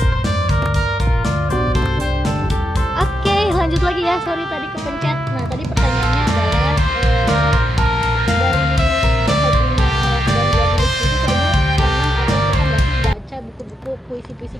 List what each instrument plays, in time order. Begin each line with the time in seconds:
0.00 fingered electric bass A#1, trumpet C5
0.12 clean electric guitar C5
0.24 fingered electric bass F2, trumpet D5, snare, closed hi-hat
0.49 fingered electric bass D2, trumpet A#4, clean electric guitar D5, kick, closed hi-hat
0.74 trumpet A#4, kick, closed hi-hat
1.00 fingered electric bass A#1, trumpet F4, clean electric guitar A#4, kick, closed hi-hat
1.25 fingered electric bass D2, clean electric guitar D5, snare, closed hi-hat
1.50 fingered electric bass A#1, clean electric guitar C5, trumpet D5, closed hi-hat
1.74 fingered electric bass C2, clean electric guitar A4, trumpet C5, kick, closed hi-hat
2.00 fingered electric bass C2, clean electric guitar G4, trumpet C5, closed hi-hat
2.25 fingered electric bass G1, trumpet A4, snare, closed hi-hat
2.50 fingered electric bass E1, trumpet G4, clean electric guitar A4, kick, closed hi-hat
2.76 trumpet A4, clean electric guitar C5, kick, closed hi-hat
3.01 fingered electric bass C2, trumpet G4, kick, closed hi-hat
3.25 fingered electric bass E2, clean electric guitar D5, snare, closed hi-hat
3.50 fingered electric bass C2, clean electric guitar C5, closed hi-hat
3.76 trumpet G4, kick, crash
4.02 trumpet A4
4.26 trumpet G4
4.76 trumpet E4, snare
5.02 high tom
5.27 mid tom
5.39 mid tom
5.52 floor tom
5.65 floor tom
5.77 fingered electric bass A#1, overdriven electric guitar D3 A#3 C4 F4, trumpet F4, clean electric guitar A#4, kick, crash
6.02 fingered electric bass A#1, clean electric guitar A4, ride
6.14 overdriven electric guitar A#3 C4 F4
6.27 fingered electric bass F2, trumpet D5, snare, ride
6.52 fingered electric bass D2, overdriven electric guitar A#2 D3 A#3 C4 F4, clean electric guitar A#4, kick, ride
6.77 trumpet C5, clean electric guitar C5, kick, ride
6.89 overdriven electric guitar A#3 C4 F4
7.03 fingered electric bass A#1, kick, ride
7.27 fingered electric bass D2, overdriven electric guitar D3 A#3 C4 F4, trumpet A#4, clean electric guitar D5, snare, ride
7.53 fingered electric bass A#1, clean electric guitar C5, kick, ride
7.77 fingered electric bass A#1, overdriven electric guitar D3 A#3 C4 F4, trumpet A#4, clean electric guitar A5, kick, ride
8.02 fingered electric bass A#1, ride
8.15 overdriven electric guitar A#3 C4 F4, clean electric guitar A#4
8.28 fingered electric bass F2, trumpet F5, snare, ride
8.53 fingered electric bass D2, overdriven electric guitar A#2 D3 A#3 C4 F4, clean electric guitar C5, ride
8.77 trumpet E5, kick, ride
8.91 overdriven electric guitar A#3 C4 F4
9.03 fingered electric bass A#1, clean electric guitar A#4, kick, ride
9.28 fingered electric bass D2, overdriven electric guitar D3 A#3 C4 F4, trumpet D5, clean electric guitar D5, snare, ride
9.53 fingered electric bass A#1, clean electric guitar C5, kick, ride
9.78 fingered electric bass C2, overdriven electric guitar C3 G3 C4 F4, trumpet G4, clean electric guitar A4, kick, ride
10.03 fingered electric bass C2, clean electric guitar G4, snare, ride
10.15 overdriven electric guitar G3 C4 F4
10.27 fingered electric bass G1, trumpet D5, snare, ride
10.53 fingered electric bass F1, overdriven electric guitar C3 G3 C4 F4, clean electric guitar A4, kick, ride
10.78 trumpet C5, clean electric guitar C5, kick, ride
10.90 overdriven electric guitar G3 C4 F4
11.03 fingered electric bass C2, kick, ride
11.27 fingered electric bass F2, overdriven electric guitar C3 G3 C4, clean electric guitar D5, trumpet G5, snare, ride
11.32 overdriven electric guitar F4
11.54 fingered electric bass D2, clean electric guitar C5, kick, ride
11.78 fingered electric bass C2, overdriven electric guitar C3 G3 C4 F4, trumpet G4, clean electric guitar A4, kick, ride
12.02 fingered electric bass C2, ride
12.15 overdriven electric guitar G3 C4 F4, clean electric guitar A#4
12.28 fingered electric bass G1, trumpet D5, snare, ride
12.53 fingered electric bass D2, overdriven electric guitar C3 G3 C4 F4, trumpet C5, clean electric guitar C5, kick, ride
12.78 fingered electric bass C2, kick, ride
12.89 overdriven electric guitar G3 C4 F4
13.04 fingered electric bass E2, clean electric guitar A4, kick, ride